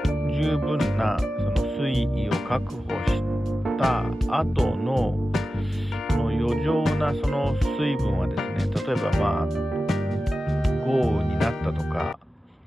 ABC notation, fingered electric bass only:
X:1
M:4/4
L:1/16
Q:"Swing 16ths" 1/4=79
K:Gm
V:1 name="Fingered electric bass" clef=bass
D,,4 G,,,2 z G,,, z2 C,,2 z G,,, z2 | G,,,4 B,,,2 z F,,,2 z G,,,3 G,,,3 | D,,4 G,,,2 z G,,, z2 C,,2 z G,,, z2 | E,,4 G,,2 z D,,2 z E,,3 E,,3 |]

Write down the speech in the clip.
十分なその水位を確保した後のその余剰なその水分はですね、例えばまあ豪雨になったとか、